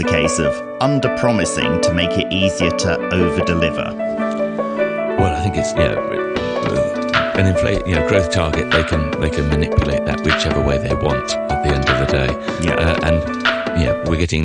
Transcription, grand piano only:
\new Staff \with { instrumentName = "Grand piano" } { \time 4/4 \key b \minor \tempo 4 = 152 b'8 cis''8 d''4 e''8 e''8 d''8 cis''8 | b'8 d''8 e''4 d''8 cis''8 b'4 | a'8 cis''8 d''4 e''8 e''8 d''8 cis''8 | d''8 e''8 fis''4 e''8 d''8 cis''4 |
b'8 cis''8 d''4 e''8 e''8 d''8 cis''8 | b'8 d''8 e''4 d''8 cis''8 b'4 | a'8 cis''8 d''4 e''8 e''8 d''8 cis''8 | d''8 e''8 fis''4 e''8 d''8 cis''4 |
b'8 cis''8 d''4 e''8 e''8 d''8 cis''8 | }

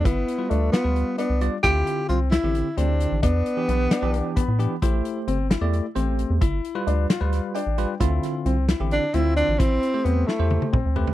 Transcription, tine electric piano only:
\new Staff \with { instrumentName = "Tine electric piano" } { \time 7/8 \key a \minor \tempo 4 = 132 << { r2. r8 | r2. r8 | r2 r8 b''4 | r2. r8 |
r2 r8 g''4 | r2. r8 | r2. r8 | } \\ { r8. <g f' b'>8. r16 <g f' b'>8. r8 <g f' d''>16 r16 | <d c' e' f'>4~ <d c' e' f'>16 r8 <d c' e' g'>8 r16 <d c' e' g'>4 | r8. <e d' g'>8. r16 <e d' g'>8. r8 <e d' g'>16 r16 | <a g' c''>4~ <a g' c''>16 r8 <a g' d''>8 r16 <a g' c''>4 |
r8. <g f' b'>8. r16 <g f' b'>8. r8 <g f' b'>16 r16 | <d c' e' f'>4~ <d c' e' f'>16 r8 <d c' e' g'>8 r16 <d c' e' f'>4 | r8. <a g' c''>8. r16 <a g' c''>8. r8 <a g' b'>16 r16 | } >> }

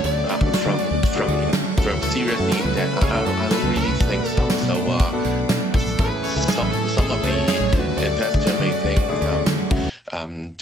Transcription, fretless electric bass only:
\new Staff \with { instrumentName = "Fretless electric bass" } { \clef bass \time 4/4 \key d \lydian \tempo 4 = 121 d,8 r16 d16 r16 d16 r16 d,16 r8 d,8 d16 r16 cis,16 d,16 | cis,16 r8 fis,16 r16 cis,16 cis8 cis,8 fis,8 r16 cis,16 cis,16 c,16 | b,,8 r16 b,16 r16 b,16 r16 b,16 r8 b,,8 b,16 r16 b,,16 bes,,16 | a,,16 r8 cis,16 r16 a,,16 a,8 a,,8 cis,8 r16 a,,16 d,16 dis,16 |
d,8 r16 d16 r16 d16 r16 d,16 r8 d,8 d16 r16 cis,16 d,16 | }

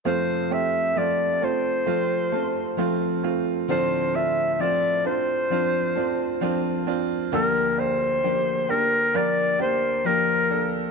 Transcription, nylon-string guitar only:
\new Staff \with { instrumentName = "Nylon-string guitar" } { \time 4/4 \key f \major \tempo 4 = 66 <f c' f' a'>4 <f c' f' a'>8 <c' f' a'>8 <f c' f' a'>8 <c' f' a'>8 <f c' f' a'>4 | <d f c' d' a'>4 <f c' d' a'>8 <c' d' a'>8 <f c' d' a'>8 <c' d' a'>8 <f c' d' a'>4 | <d f bes d' g'>4 <f bes d' g'>8 <bes d' g'>8 <f bes d' g'>8 <bes d' g'>8 <f bes d' g'>4 | }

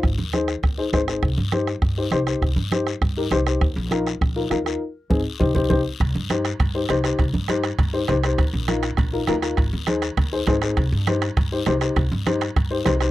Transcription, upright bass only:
\new Staff \with { instrumentName = "Upright bass" } { \clef bass \time 4/4 \key c \minor \tempo 4 = 201 aes,,8 ees,4. ees,4 aes,,4 | c,8 g,4. g,4 c,4 | c,8 g,4. g,4 c,4 | ees,8 bes,,4. bes,,4 ees,4 |
r4 aes,,8 r8 c,8 c,8 c,8 r8 | c,8 g,4. g,4 c,4 | c,8 g,4. g,4 c,4 | ees,8 bes,,4. bes,,4 ees,4 |
aes,,8 ees,4. ees,4 aes,,4 | c,8 g,4. g,4 c,4 | c,8 g,4. g,4 c,4 | }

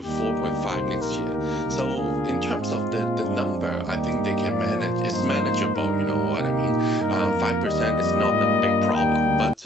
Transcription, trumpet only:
\new Staff \with { instrumentName = "Trumpet" } { \time 3/4 \key ees \major \tempo 4 = 95 g'4 c''8 bes'8 bes'4 | aes'4 f'4. r8 | g'4 d''8 c''8 c''4 | bes'4 g'4 bes'4 |
ees''2 g''4 | }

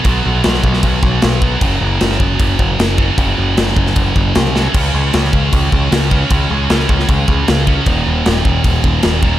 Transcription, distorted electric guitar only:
\new Staff \with { instrumentName = "Distorted electric guitar" } { \clef bass \time 4/4 \key ges \major \tempo 4 = 154 <b, fis b>2.~ <b, fis b>8 <b, fis b>8 | <ges, des ges>2.~ <ges, des ges>8 <ges, des ges>8 | <ges, des ges>2.~ <ges, des ges>8 <ges, des ges>8 | <des aes des'>2.~ <des aes des'>8 <des aes des'>8 |
<des aes des'>2.~ <des aes des'>8 <des aes des'>8 | <ees, bes, ees>2.~ <ees, bes, ees>8 <ees, bes, ees>8 | }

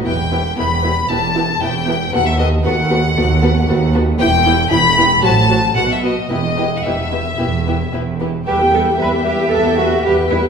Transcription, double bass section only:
\new Staff \with { instrumentName = "Double bass section" } { \clef bass \time 4/4 \key e \minor \tempo 4 = 114 e,,4 e,,4 e,,4 e,,4 | dis,4 dis,4 dis,4 dis,4 | e,,4 e,,4 a,,4 b,,4 | e,,4 e,,4 e,,4 e,,4 |
e,4 e,4 e,4 e,4 | }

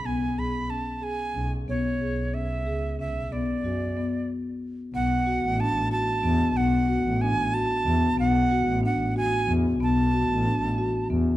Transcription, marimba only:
\new Staff \with { instrumentName = "Marimba" } { \time 5/8 \key b \dorian \tempo 4 = 92 b8 gis'8 cis'8 gis'8 cis'8 | b8 gis'8 cis'8 gis'8 cis'8 | b8 fis'8 b8 r4 | b8 fis'8 d'8 fis'8 b8 |
b8 fis'8 d'8 fis'8 b8 | b8 fis'8 d'8 fis'8 b8 | b8 fis'8 d'8 fis'8 b8 | }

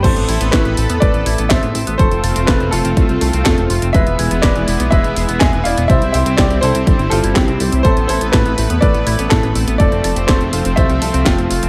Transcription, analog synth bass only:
\new Staff \with { instrumentName = "Analog synth bass" } { \clef bass \time 4/4 \key a \minor \tempo 4 = 123 a,,16 a,,16 a,,16 a,,16 a,,16 a,,16 a,,16 e,16 a,,16 a,,16 a,,16 a,,16 a,,16 a,,16 a,,16 a,,16 | f,,16 f,,16 f,,16 f,,16 f,,16 f,,16 f,,16 f,,16 c,16 c,16 c,16 c,16 f,,16 f,,16 f,,16 f,,16 | e,,16 e,,16 e,,16 e,,16 e,,16 e,,16 e,,16 b,,16 e,,16 e,,16 e,,16 e,,16 e,,16 e,,16 e,,16 e,,16 | c,16 c,16 c,16 c,16 c,16 c,16 c,16 c,16 g,,16 g,,16 g,,16 g,,16 c,16 c,16 c,16 c,16 |
a,,16 a,,16 a,,16 a,,16 a,,16 a,,16 a,,16 e,16 a,,16 a,,16 a,,16 a,,16 a,,16 a,,16 a,,16 a,,16 | f,,16 f,,16 f,,16 f,,16 f,,16 f,,16 f,,16 f,,16 c,16 c,16 c,16 c,16 f,,16 f,,16 f,,16 f,,16 | }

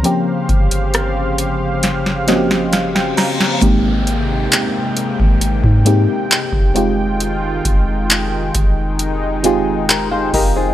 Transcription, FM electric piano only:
\new Staff \with { instrumentName = "FM electric piano" } { \time 4/4 \key aes \major \tempo 4 = 67 << { r2 r8 ees''8 f''16 g''16 bes''8 | r1 | r2. <bes' g''>16 <aes' f''>16 <g' ees''>16 <ees' c''>16 | } \\ { <f bes c' des' g'>4. r4 <f bes c' des' ges' g'>4 r8 | <aes bes c' ees' g'>4. r4 <aes bes c' ees' g'>4 <aes c' ees' f' g'>8~ | <aes c' ees' f' g'>4 r4. <aes c' ees' f' g'>4 r8 | } >> }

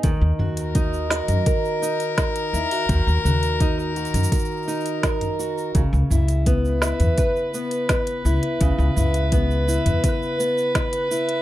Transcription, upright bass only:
\new Staff \with { instrumentName = "Upright bass" } { \clef bass \time 4/4 \key dis \phrygian \tempo 4 = 84 dis,16 dis,16 dis,4 r16 fis,16 r4. dis,16 r16 | dis,16 dis,16 dis,4 r16 fis,16 r2 | cis,16 cis,16 cis,4 r16 e,16 r4. cis,16 r16 | cis,16 cis,16 cis,4 r16 e,16 r2 | }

